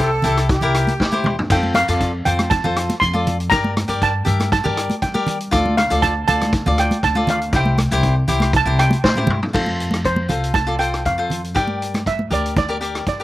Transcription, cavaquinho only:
0.24 E4 G4 A4
0.62 E4 G4 A#4
1.12 E4 G4 C5
1.51 F4 A4 C5
1.88 F4 A4 D5
2.25 F4 A4 C5
2.64 F4 A4 C5
3.13 F4 A4 D5
3.50 G4 A#4 D5
3.88 G4 A#4 D5
4.25 G4 A#4 E5
4.64 G4 A#4 D5
5.14 G4 A#4 D5
5.51 F4 A4 D5
5.90 F4 A4 D5
6.28 F4 A4 D5
6.66 F4 A4 D5
7.15 F4 A4 D5
7.54 E4 G4 C5
7.92 E4 G4 C5
8.28 E4 G4 C5
8.66 E4 G4 C5
9.17 E4 G4 C5
9.53 F4 A4 C5
10.29 F4 A4 C5
10.67 F4 A4 D5
10.79 F4 A4 C5
11.18 F4 A4 C5
11.55 G4 A#4 D5
12.31 G4 A#4 D5
12.69 G4 A#4 D5
12.81 G4 A#4 D5
13.20 G4 D5

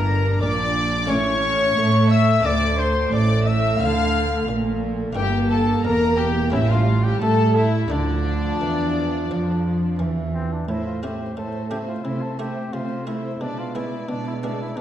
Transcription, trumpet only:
Already playing: A#4
0.41 D5
1.10 C#5
2.11 E5
2.46 D5
2.79 C5
3.14 D5
3.47 E5
3.81 F5
5.16 G4
5.51 A4
5.85 A#4
6.18 G4
6.52 E4
6.70 F4
7.04 G4
7.22 A4
7.56 E4
7.92 D4
10.35 C4
10.52 D4
10.68 E4
10.86 F4
11.03 G4
11.37 A4
11.71 G4
11.88 F4
12.04 E4
12.22 A4
12.39 G4
12.73 F4
13.07 E4
13.41 D4
13.59 F4
13.75 E4
14.09 D4
14.27 E4
14.43 D4
14.61 E4
14.77 D4

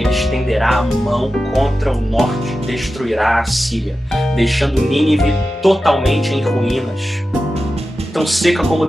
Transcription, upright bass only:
Already playing: D2
0.25 C2
0.90 G#1
1.55 G1
2.19 B1
2.83 D2
3.48 B1
4.12 C2
4.76 G2
5.41 F2
6.05 G#2
6.70 G2
7.34 D#2
7.55 D2
7.76 B1
7.98 F2
8.63 G2

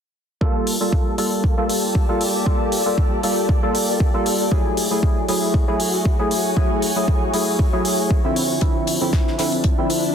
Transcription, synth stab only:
0.41 G3 A#3 F4 A4
0.80 G3 A#3 F4 A4
1.18 G3 A#3 F4 A4
1.57 G3 A#3 F4 A4
2.09 G3 A#3 F4 A4
2.46 G3 A#3 F4 A4
2.86 G3 A#3 F4 A4
3.23 G3 A#3 F4 A4
3.62 G3 A#3 F4 A4
4.14 G3 A#3 F4 A4
4.51 F#3 A3 E4 G#4
4.91 F#3 A3 E4 G#4
5.28 F#3 A3 E4 G#4
5.68 F#3 A3 E4 G#4
6.19 F#3 A3 E4 G#4
6.56 F#3 A3 E4 G#4
6.96 F#3 A3 E4 G#4
7.33 F#3 A3 E4 G#4
7.73 F#3 A3 E4 G#4
8.24 D3 F3 C4 E4
8.62 D3 F3 C4 E4
9.01 D3 F3 C4 E4
9.39 D3 F3 C4 E4
9.78 D3 F3 C4 E4

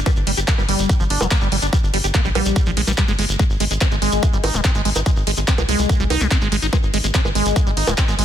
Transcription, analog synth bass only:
0.17 G1
0.27 G1
0.37 G1
0.58 G1
0.69 G1
0.79 G1
1.00 G1
1.10 G1
1.21 F1
1.42 G1
1.52 G1
1.62 G1
1.83 G1
1.94 G1
2.04 G1
2.25 A#1
2.35 A#1
2.46 A#1
2.67 A#1
2.77 A#1
2.87 A#1
3.08 G1
3.19 G1
3.29 G1
3.50 G#1
3.60 G#1
3.71 G#1
3.92 G#1
4.02 G#1
4.12 G#1
4.33 G#1
4.44 G#1
4.54 D#1
4.75 G#1
4.85 G#1
4.96 G#1
5.17 G#1
5.27 G#1
5.37 G#1
5.58 C2
5.69 C2
5.79 C2
6.00 C2
6.10 C2
6.21 C2
6.42 G#1
6.52 G#1
6.62 G#1
6.83 G#1
6.94 G#1
7.04 G#1
7.25 G#1
7.35 G#1
7.46 G#1
7.67 G#1
7.77 G#1
7.87 D#1
8.08 G#1
8.19 G#1

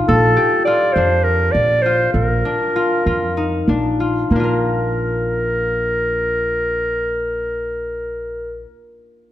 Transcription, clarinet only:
0.08 A4
0.65 D5
0.93 C5
1.24 A#4
1.52 D5
1.82 C5
2.13 A#4
4.31 A#4

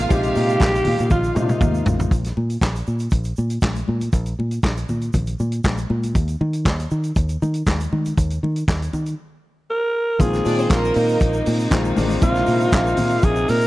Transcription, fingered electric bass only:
0.11 A#1
0.36 A#2
0.61 A#1
0.87 A#2
1.00 A#2
1.11 A#1
1.37 A#2
1.61 D#2
1.87 A1
2.12 A#1
2.37 A#2
2.62 A#1
2.88 A#2
3.12 A#1
3.38 A#2
3.62 A#1
3.89 A#2
4.13 A#1
4.39 A#2
4.63 A#1
4.90 A#2
5.14 A#1
5.40 A#2
5.64 A#1
5.90 A#2
6.15 D#2
6.41 D#3
6.66 D#2
6.91 D#3
7.16 D#2
7.42 D#3
7.67 D#2
7.93 D#3
8.18 D#2
8.43 D#3
8.68 D#2
8.94 D#3
10.20 A#1
10.46 A#2
10.71 A#1
10.96 A#2
11.21 A#1
11.47 A#2
11.72 A#1
11.98 A1
12.22 A#1
12.48 A#2
12.73 A#1
12.99 A#2
13.24 A#1
13.49 A#2

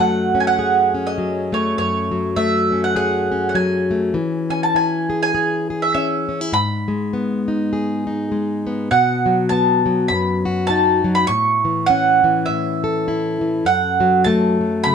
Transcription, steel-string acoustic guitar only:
Already playing: F#2 F#3 C#4
0.00 A3
0.35 C#4
0.59 G#4
0.94 C#4
1.18 F#3
1.52 A3
1.78 F#2
2.11 F#3
2.37 A3
2.72 C#4
2.96 G#4
3.32 C#4
3.55 F#3
3.91 A3
4.14 E3
4.50 C#4
4.75 E4
5.10 G#4
5.35 G#4
5.70 G#4
5.95 C#4
6.29 C#4
6.41 E4
6.52 G#2
6.88 G#3
7.13 B3
7.48 D#4
7.73 G#4
8.07 D#4
8.32 G#3
8.67 B3
8.91 B2
9.26 F#3
9.51 B3
9.86 F#3
10.10 F#2
10.45 F#4
10.70 D#4
11.04 F#3
11.29 A2
11.65 E3
11.90 C#4
12.24 E3
12.48 A2
12.84 A4
13.08 E4
13.41 E3
13.65 F#2
14.00 F#3
14.26 A3
14.61 F#3
14.86 C#3

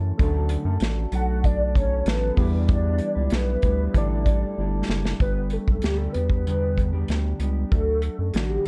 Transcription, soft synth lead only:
1.15 F#5
1.45 D5
1.77 C#5
2.09 B4
2.72 D5
3.35 B4
3.97 D5
5.21 B4
5.53 A4
5.83 G4
5.97 A4
6.12 B4
7.71 A4
8.34 F#4
8.50 G4

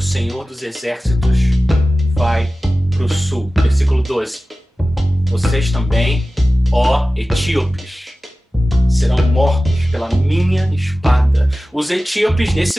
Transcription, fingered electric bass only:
Already playing: F#1
1.05 A#1
1.22 B1
1.69 D2
2.16 E1
2.64 F#1
3.57 C#2
4.79 E1
4.97 F#1
5.44 A#1
5.90 A#1
6.38 B1
7.30 F#1
8.54 A#1
8.71 B1
9.18 D2
9.65 E1
10.12 F#1
11.05 C#2
12.29 E1
12.47 F#1

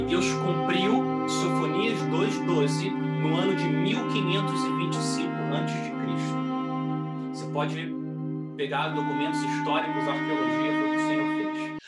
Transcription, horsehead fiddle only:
0.02 C4
1.01 C4
1.99 D4
2.98 D4
3.96 C4
4.94 A#3
5.92 C4
8.87 D4
9.84 D#4

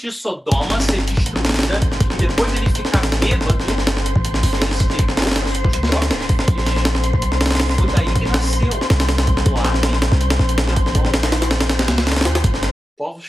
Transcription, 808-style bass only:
0.52 G1
1.26 A1
2.00 G1
2.94 A1
3.50 G1
4.16 A1
4.43 G1
5.74 D2
6.11 D1
6.48 A#1
7.22 C2
7.97 A#1
8.90 C2
9.46 A#1
10.12 C2
10.39 A#1
11.88 C#2
12.25 D#2
12.44 G1

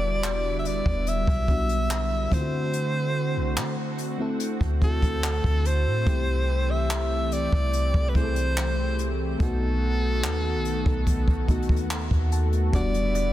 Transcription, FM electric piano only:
Already playing: G3 B3 D4 F#4
1.47 G3 B3 D4 F#4
2.31 A3 C4 E4 F4
2.41 F#4
4.18 A3 C4 E4 A4
4.81 A3 C4 E4 F#4
6.06 A3 C4 E4 G4
8.14 A3 C4 E4 G#4
8.24 A4
9.39 A3 B3 D#4 F#4
10.85 A3 B3 D#4 A4
11.47 A3 B3 D#4 F#4
11.91 F#5
12.32 A5
12.72 G3 B3 D4 F#4

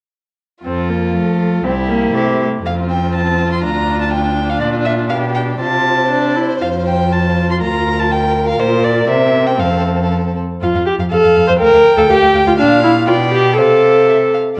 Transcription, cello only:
0.64 F2
1.14 F3
1.64 C2
2.13 C3
2.65 F2
3.64 D2
4.61 A#2
5.11 B2
5.60 C3
6.61 F2
7.62 D2
8.59 A#2
9.09 C3
9.60 F2
10.62 F2
10.75 F2
10.99 F2
11.12 F2
11.25 F2
11.37 F2
11.50 F2
11.62 D2
11.74 D2
11.98 D2
12.10 D2
12.23 D2
12.34 D2
12.47 D2
12.59 A#2
13.08 B2
13.58 C3

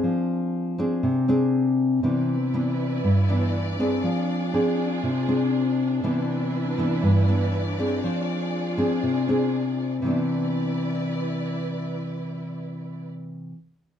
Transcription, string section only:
2.02 D4 E4 B4 D5
4.04 F4 G#4
6.03 E4 B4 D5
8.02 F4 G#4
10.02 E4 B4 D5

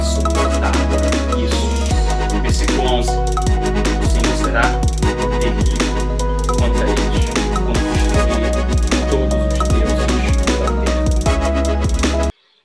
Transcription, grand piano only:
Already playing: E4 E5
0.25 E4 E5
0.45 E4 E5
0.93 D#4 D#5
1.13 C#4 C#5
1.32 B3 B4
1.52 A#3 A#4
1.91 F#4 F#5
2.10 F#4 F#5
2.79 F#4 F#5
3.08 F#4 F#5
3.37 F#4 F#5
3.56 F#4 F#5
4.05 E4 E5
4.24 D#4 D#5
4.44 C#4 C#5
4.63 F#4 F#5
5.03 B3 B4
5.22 B3 B4
5.90 B3 B4
6.19 B3 B4
6.49 B3 B4
6.68 B3 B4
7.17 A#3 A#4
7.36 G#3 G#4
7.56 F#3 F#4
7.75 D#3 D#4
8.14 D#4 D#5
8.34 D#4 D#5
9.02 D#4 D#5
9.31 D#4 D#5
9.60 D#4 D#5
9.80 D#4 D#5
10.28 C#4 C#5
10.48 B3 B4
10.67 A#3 A#4
10.87 D#4 D#5
11.26 E4 E5
11.45 E4 E5
12.14 E4 E5

